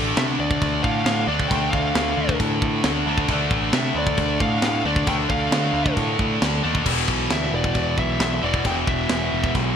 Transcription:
Already playing: picked electric bass A1, distorted electric guitar D3 A3 D4
0.17 picked electric bass C3, lead electric guitar E5, snare, china
0.39 picked electric bass D2, lead electric guitar D5
0.51 kick
0.61 picked electric bass D2, kick, china
0.83 picked electric bass A2, lead electric guitar F5, kick
1.05 picked electric bass A2, lead electric guitar F5, snare, china
1.27 picked electric bass D2, distorted electric guitar D3 A3 D4, lead electric guitar D5
1.40 kick
1.48 picked electric bass D2, distorted electric guitar D3 A3, lead electric guitar G5, kick, china
1.53 distorted electric guitar D4
1.70 picked electric bass D2, lead electric guitar F5, kick
1.95 picked electric bass D2, snare, china
2.17 picked electric bass D2
2.29 kick
2.40 picked electric bass A2, kick, china
2.62 picked electric bass A2, kick
2.84 picked electric bass D2, snare, china
3.06 picked electric bass D2, distorted electric guitar D3 A3 D4
3.18 kick
3.28 picked electric bass D2, distorted electric guitar D3 A3 D4, kick, china
3.51 picked electric bass A1, kick
3.73 picked electric bass C3, lead electric guitar E5, snare, china
3.95 picked electric bass D2, lead electric guitar D5
4.07 kick
4.17 picked electric bass D2, kick, china
4.40 picked electric bass A2, lead electric guitar F5, kick
4.62 picked electric bass A2, lead electric guitar F5, snare, china
4.85 picked electric bass D2, distorted electric guitar D3 A3 D4, lead electric guitar D5
4.96 kick
5.07 picked electric bass D2, distorted electric guitar D3 A3 D4, lead electric guitar G5, kick, china
5.30 picked electric bass D2, lead electric guitar F5, kick
5.51 picked electric bass D2, snare, china
5.73 picked electric bass D2
5.86 kick
5.97 picked electric bass A2, kick, china
6.19 picked electric bass A2, kick
6.42 picked electric bass D2, snare, china
6.63 picked electric bass D#2, distorted electric guitar D3 A3 D4
6.75 kick
6.85 picked electric bass E1, distorted electric guitar E2 B2 E3, kick, china, crash
7.08 picked electric bass B1, kick
7.30 picked electric bass D2, lead electric guitar E5, snare, china
7.52 picked electric bass E1, lead electric guitar D5
7.64 kick
7.75 picked electric bass E1, kick, china
7.98 picked electric bass B1, lead electric guitar E5, kick
8.20 picked electric bass B1, lead electric guitar E5, snare, china
8.42 picked electric bass E1, distorted electric guitar E2 B2 E3, lead electric guitar D5
8.54 kick
8.65 picked electric bass E1, distorted electric guitar E2 B2 E3, lead electric guitar G5, kick, china
8.87 picked electric bass E1, lead electric guitar E5, kick
9.09 picked electric bass E1, snare, china
9.32 picked electric bass E1
9.44 kick
9.55 picked electric bass B1, kick, china

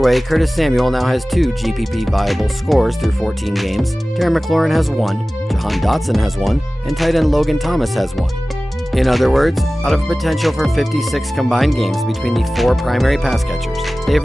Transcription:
Already playing: 808-style bass E1, violin section B4
0.04 closed hi-hat
0.15 clap, closed hi-hat
0.20 closed hi-hat
0.25 violin section C5, closed hi-hat
0.31 closed hi-hat
0.36 808-style bass E1, kick
0.46 violin section D5
0.57 violin section B4, closed hi-hat
0.78 cross-stick, closed hi-hat
1.00 808-style bass B2, violin section G4, closed hi-hat
1.16 808-style bass E1
1.22 violin section C5
1.32 808-style bass E1, kick
1.43 violin section B4, closed hi-hat
1.64 violin section G4, cross-stick, closed hi-hat
1.86 808-style bass E2, violin section B4, closed hi-hat
1.93 808-style bass E1, closed hi-hat
2.00 closed hi-hat
2.07 808-style bass E1, violin section G4, kick
2.18 closed hi-hat
2.29 808-style bass E2, clap
2.39 808-style bass E1, kick
2.50 cross-stick, open hi-hat
2.61 808-style bass G2
2.71 808-style bass A1, violin section A4, kick, closed hi-hat
2.93 violin section D5
3.04 808-style bass C2, kick, closed hi-hat
3.14 violin section C5
3.36 violin section B4
3.46 808-style bass A2, closed hi-hat
3.57 clap, closed hi-hat
3.63 808-style bass C2, closed hi-hat
3.68 violin section C5, closed hi-hat
3.73 closed hi-hat
3.79 808-style bass A2, kick
3.89 violin section D5
4.00 violin section C5, closed hi-hat
4.21 808-style bass C2, cross-stick, closed hi-hat
4.43 violin section A4, closed hi-hat
4.48 808-style bass A2
4.65 violin section D5
4.75 808-style bass A2, kick
4.85 violin section C5, closed hi-hat
5.07 violin section A4, closed hi-hat
5.29 808-style bass C2, violin section C5, closed hi-hat
5.39 808-style bass A2
5.50 808-style bass A1, violin section A4, kick
5.61 closed hi-hat
5.71 808-style bass G1, clap
5.82 808-style bass A1, kick
5.93 cross-stick, closed hi-hat
6.04 808-style bass A2
6.14 808-style bass E1, violin section E5, kick, closed hi-hat
6.36 violin section D5
6.47 808-style bass E1, kick, closed hi-hat
6.58 violin section C5
6.79 violin section B4
6.89 closed hi-hat
7.00 clap, closed hi-hat
7.06 closed hi-hat
7.10 violin section C5, closed hi-hat
7.16 closed hi-hat
7.22 808-style bass E1, kick
7.32 violin section D5
7.43 violin section B4, closed hi-hat
7.64 cross-stick, closed hi-hat
7.86 808-style bass B2, violin section G4, closed hi-hat
8.02 808-style bass E1
8.07 violin section C5
8.18 808-style bass E1, kick
8.29 violin section B4, closed hi-hat
8.50 violin section G4, cross-stick, closed hi-hat
8.71 808-style bass E2, violin section B4, closed hi-hat
8.79 808-style bass E1, closed hi-hat
8.86 closed hi-hat
8.92 808-style bass E1, violin section G4, kick
9.04 closed hi-hat
9.14 808-style bass E2, clap
9.25 808-style bass E1, kick
9.36 cross-stick, open hi-hat
9.47 808-style bass G2
9.57 808-style bass A1, brass ensemble A3 C4 E4, soft synth lead D5, violin section A5, kick, closed hi-hat, crash
9.79 violin section D6
9.89 808-style bass C2, kick, closed hi-hat
10.00 violin section C6
10.21 soft synth lead C5, violin section B5
10.32 808-style bass A2, closed hi-hat
10.43 clap, closed hi-hat
10.48 808-style bass C2, closed hi-hat
10.54 violin section C6, closed hi-hat
10.59 closed hi-hat
10.64 808-style bass A2, soft synth lead E5, kick
10.75 violin section D6
10.86 violin section C6, closed hi-hat
11.07 808-style bass C2, cross-stick, closed hi-hat
11.28 violin section A5, closed hi-hat
11.34 808-style bass A2
11.50 violin section D6
11.61 808-style bass A2, kick
11.71 soft synth lead D5, violin section C6, closed hi-hat
11.92 violin section A5, closed hi-hat
12.14 808-style bass C2, soft synth lead C5, violin section C6, closed hi-hat
12.25 808-style bass A2
12.36 808-style bass A1, violin section A5, kick
12.47 closed hi-hat
12.57 808-style bass G1, soft synth lead E5, clap
12.68 808-style bass A1, kick
12.78 soft synth lead C5, cross-stick, closed hi-hat
12.89 808-style bass A2
13.00 808-style bass E1, brass ensemble E3 G4 B4, soft synth lead B4, violin section E6, kick, closed hi-hat
13.21 violin section D6
13.32 808-style bass E1, kick, closed hi-hat
13.44 violin section C6
13.64 soft synth lead A4, violin section B5
13.75 closed hi-hat
13.86 clap, closed hi-hat
13.91 closed hi-hat
13.96 violin section C6, closed hi-hat
14.02 closed hi-hat
14.07 808-style bass E1, soft synth lead B4, kick
14.18 violin section D6

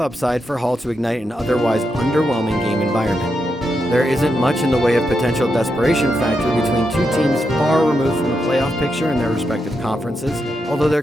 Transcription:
Already playing: tuba F2, euphonium A#3, woodwind section D4
0.09 french horn section A#3 D4 F4, trumpet section D5, snare
0.28 tuba A#2, woodwind section F4, concert bass drum, snare
0.46 french horn section A#3 D4 F4, trumpet section D5
0.65 french horn section A#3 D4 F4, trumpet section D5
0.83 tuba F2, woodwind section G4, concert bass drum, snare
1.02 french horn section A#3 D4 F4, trumpet section D5
1.20 french horn section A#3 D4 F4, trumpet section D5
1.38 tuba A#2, trombone section F3 D4, euphonium D4, trumpet section F4, woodwind section F4, piccolo F5, concert bass drum, snare, crash
1.57 french horn section F3 A#3 D4, snare
1.76 french horn section F3 A#3 D4, snare
1.94 tuba F2, euphonium G4, trumpet section A#4, woodwind section A#4, piccolo A#5, concert bass drum, snare
2.13 french horn section F3 A#3 D4
2.31 french horn section F3 A#3 D4, snare
2.49 tuba A#2, euphonium F4, trumpet section C5, woodwind section C5, piccolo C6, concert bass drum, snare
2.68 french horn section F3 A#3 D4, euphonium D4, snare
2.86 french horn section F3 A#3 D4, euphonium D#4, snare
3.05 tuba F2, euphonium F4, woodwind section A#4, trumpet section A#4, piccolo A#5, concert bass drum, snare
3.23 french horn section F3 A#3 D4, euphonium D4
3.42 french horn section F3 A#3 D4, euphonium C4
3.60 tuba F2, trombone section F3 C4, euphonium D4, trumpet section A4, woodwind section A4, piccolo A5, concert bass drum, snare, crash
3.79 french horn section F3 C4 F4, euphonium C4, snare
3.97 french horn section F3 C4 F4, euphonium A3, snare
4.16 tuba C2, euphonium D4, woodwind section A4, trumpet section A4, piccolo A5, concert bass drum, snare
4.35 french horn section F3 C4 F4, euphonium C4
4.53 french horn section F3 C4 F4, euphonium C4, snare
4.72 tuba F2, euphonium F4, concert bass drum, snare
4.90 french horn section F3 C4 F4, euphonium D4, snare
5.09 french horn section F3 C4 F4, euphonium C4, snare
5.27 tuba C2, euphonium D4, concert bass drum, snare
5.46 french horn section F3 C4 F4, euphonium C4
5.64 french horn section F3 C4 F4, euphonium C4
5.83 tuba D2, trombone section F3 A#3, euphonium D4, woodwind section F5, trumpet section F5, piccolo F6, concert bass drum, snare, crash
6.01 french horn section F3 A#3 F4, snare
6.19 french horn section F3 A#3 F4, trumpet section D#5, woodwind section D#5, piccolo D#6, snare
6.38 tuba D2, euphonium F4, woodwind section D5, trumpet section D5, piccolo D6, concert bass drum, snare
6.56 french horn section F3 A#3 F4
6.75 french horn section F3 A#3 F4, snare
6.93 tuba D#2, trombone section G3, euphonium G4, woodwind section C5, trumpet section C5, piccolo C6, concert bass drum, snare
7.12 french horn section G3 A#3 D#4, euphonium D#4, snare
7.30 french horn section G3 A#3 D#4, euphonium F4, snare
7.48 tuba D#2, euphonium G4, trumpet section A#4, woodwind section A#4, piccolo A#5, concert bass drum, snare
7.67 french horn section G3 A#3 D#4, euphonium F4
7.85 french horn section G3 A#3 D#4, euphonium D#4
8.04 tuba F2, trombone section F3 A#3, euphonium D4, trumpet section F4, woodwind section F4, piccolo F5, concert bass drum, snare, crash
8.23 french horn section F3 A#3 D4, snare
8.42 french horn section F3 A#3 D4, snare
8.60 tuba F2, euphonium A#3, concert bass drum, snare
8.78 french horn section F3 A#3 D4
8.97 french horn section F3 A#3 D4, snare
9.15 tuba F2, trombone section A3, euphonium D#4, concert bass drum, snare
9.34 french horn section F3 A3 C4
9.53 french horn section F3 A3 C4
9.71 tuba C2, euphonium F4, concert bass drum, snare
9.89 french horn section F3 A3 C4
10.08 french horn section F3 A3 C4
10.26 tuba A#2, trombone section F3 D4, euphonium A#3, trumpet section F4, woodwind section F4, piccolo F5, concert bass drum, snare, crash
10.45 french horn section F3 A#3 D4, euphonium D4, snare
10.63 french horn section F3 A#3 D4, euphonium C4, snare
10.81 tuba F2, euphonium D4, woodwind section A#4, trumpet section A#4, piccolo A#5, concert bass drum, snare

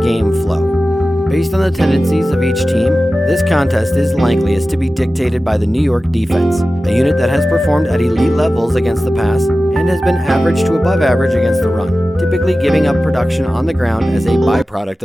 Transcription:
Already playing: fm electric piano E3 A3 C4 G4, alto flute A4
0.20 picked electric bass E2, alto flute G4
0.47 picked electric bass E2, alto flute G4
0.73 picked electric bass E2
1.00 picked electric bass E2
1.26 picked electric bass E2
1.53 picked electric bass E2
1.78 picked electric bass F2, fm electric piano F3 A3 C4 G4
2.01 alto flute B4
2.07 alto flute A4
2.32 picked electric bass F2, alto flute B4
2.59 picked electric bass F2, alto flute C5
2.85 picked electric bass F2
3.12 picked electric bass F2, alto flute D5
3.39 picked electric bass F2
3.65 picked electric bass F2, alto flute C5
3.92 picked electric bass F2
4.17 picked electric bass E2, fm electric piano E3 G3 C4 G4, alto flute G4
4.45 picked electric bass E2
4.72 picked electric bass E2
4.98 picked electric bass E2
5.25 picked electric bass E2
5.51 picked electric bass E2
5.78 picked electric bass E2
6.04 picked electric bass E2
6.30 picked electric bass F2, fm electric piano F3 A3 C4 G4, alto flute F4
6.57 picked electric bass F2, alto flute F4
6.84 picked electric bass F2, alto flute C5
7.10 picked electric bass F2
7.37 picked electric bass F2, alto flute D5
7.64 picked electric bass F2, alto flute C5
7.90 picked electric bass F2, alto flute A4
8.16 picked electric bass E2, fm electric piano E3 A3 C4 G4, alto flute A4
8.70 picked electric bass E2, alto flute G4
8.96 picked electric bass E2, alto flute G4
9.23 picked electric bass E2
9.49 picked electric bass E2
9.76 picked electric bass E2, fm electric piano A5
10.03 picked electric bass E2, fm electric piano G5
10.28 picked electric bass F2, fm electric piano F3 A3 C4 G4 E5
10.57 alto flute A4
10.82 picked electric bass F2, alto flute B4
11.09 picked electric bass F2, alto flute C5
11.35 picked electric bass F2
11.62 picked electric bass F2, alto flute A4
11.88 picked electric bass F2, alto flute A4
12.15 picked electric bass F2, alto flute B4
12.41 picked electric bass F2, alto flute C5
12.67 picked electric bass E2, fm electric piano E3 G3 C4 G4
12.95 picked electric bass E2
13.21 picked electric bass E2
13.48 picked electric bass E2
13.74 picked electric bass E2
14.00 picked electric bass E2, fm electric piano E3 G3 C4 G4
14.27 picked electric bass E2, fm electric piano B3 G4, alto flute G4
14.42 fm electric piano C4 A4
14.54 picked electric bass E2, fm electric piano D4 B4, alto flute B4

